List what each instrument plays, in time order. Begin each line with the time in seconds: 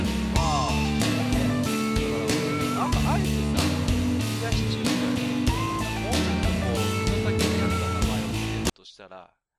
0.05 fingered electric bass C2, overdriven electric guitar A2 F#3, snare, open hi-hat
0.36 fingered electric bass D2, overdriven electric guitar D3 A3, lead electric guitar C6, kick, crash
0.68 fingered electric bass D2, overdriven electric guitar D3 A3, lead electric guitar A5, open hi-hat
0.85 lead electric guitar G5
0.99 fingered electric bass A2, overdriven electric guitar D3 B3, lead electric guitar E5, snare, open hi-hat
1.20 lead electric guitar G5
1.32 fingered electric bass A2, overdriven electric guitar D3 B3, lead electric guitar E5, kick, open hi-hat
1.50 lead electric guitar D5
1.64 fingered electric bass C3, overdriven electric guitar D3 A3, lead electric guitar A4, open hi-hat
1.95 fingered electric bass C3, overdriven electric guitar D3 A3, kick, open hi-hat
2.28 fingered electric bass B2, overdriven electric guitar D3 B3, snare, open hi-hat
2.60 fingered electric bass B2, overdriven electric guitar D3 B3, snare, open hi-hat
2.92 fingered electric bass D2, overdriven electric guitar D3 A3, kick, open hi-hat
3.25 fingered electric bass D2, overdriven electric guitar D3 A3, open hi-hat
3.55 fingered electric bass F2, overdriven electric guitar D3 B3, open hi-hat
3.59 snare
3.88 fingered electric bass F2, overdriven electric guitar D3 B3, kick, open hi-hat
4.19 fingered electric bass A2, overdriven electric guitar D3 A3, open hi-hat
4.52 fingered electric bass A2, overdriven electric guitar D3 A3, kick, open hi-hat
4.83 fingered electric bass B2, overdriven electric guitar D3 B3, snare, open hi-hat
5.16 fingered electric bass B2, overdriven electric guitar D3 B3, open hi-hat
5.47 fingered electric bass A1, overdriven electric guitar A2 E3, lead electric guitar C6, kick, open hi-hat
5.79 fingered electric bass A1, overdriven electric guitar A2 E3, lead electric guitar A5, open hi-hat
5.97 lead electric guitar G5
6.11 fingered electric bass E2, overdriven electric guitar A2 F#3, lead electric guitar E5, snare, open hi-hat
6.29 lead electric guitar G5
6.43 fingered electric bass E2, overdriven electric guitar A2 F#3, lead electric guitar E5, kick, open hi-hat
6.62 lead electric guitar D5
6.74 fingered electric bass G2, overdriven electric guitar A2 E3, lead electric guitar A4, open hi-hat
7.07 fingered electric bass G2, overdriven electric guitar A2 E3, kick, open hi-hat
7.38 fingered electric bass F2, overdriven electric guitar A2 F#3, snare, open hi-hat
7.70 fingered electric bass F2, overdriven electric guitar A2 F#3, open hi-hat
8.01 fingered electric bass A1, overdriven electric guitar A2 E3, kick, open hi-hat
8.33 fingered electric bass A1, overdriven electric guitar A2 E3, open hi-hat
8.64 fingered electric bass C2, overdriven electric guitar A2 F#3, open hi-hat